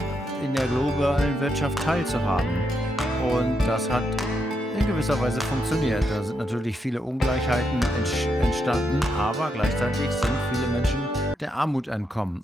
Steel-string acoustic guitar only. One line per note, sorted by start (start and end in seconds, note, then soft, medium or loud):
0.00 2.39 G3 medium
0.27 1.77 D4 medium
0.58 1.48 G4 medium
0.88 2.08 A4 medium
1.19 2.45 A#3 medium
1.49 2.45 G4 medium
1.78 2.45 D4 medium
2.09 3.29 A4 medium
2.39 4.80 A2 medium
2.70 4.20 C4 medium
3.00 3.89 E4 medium
3.30 4.50 A4 medium
3.60 6.58 A3 medium
3.90 5.40 E4 medium
4.21 5.11 C4 medium
4.51 5.71 A4 medium
4.81 6.08 A2 medium
5.11 6.58 C4 medium
5.41 6.08 E4 medium
5.71 6.58 A4 medium
7.22 9.64 D3 medium
7.22 8.13 A4 medium
7.53 8.42 C4 medium
7.83 8.72 F4 medium
8.13 9.64 A4 medium
8.44 9.02 C4 medium
8.73 9.33 F4 medium
9.04 9.70 C4 medium
9.34 9.70 F4 soft
9.64 11.34 G3 medium
9.64 10.53 A4 medium
9.94 10.83 D4 medium
10.24 11.15 G4 medium
10.54 11.34 A4 medium
10.85 11.34 D4 medium
11.15 11.34 G4 medium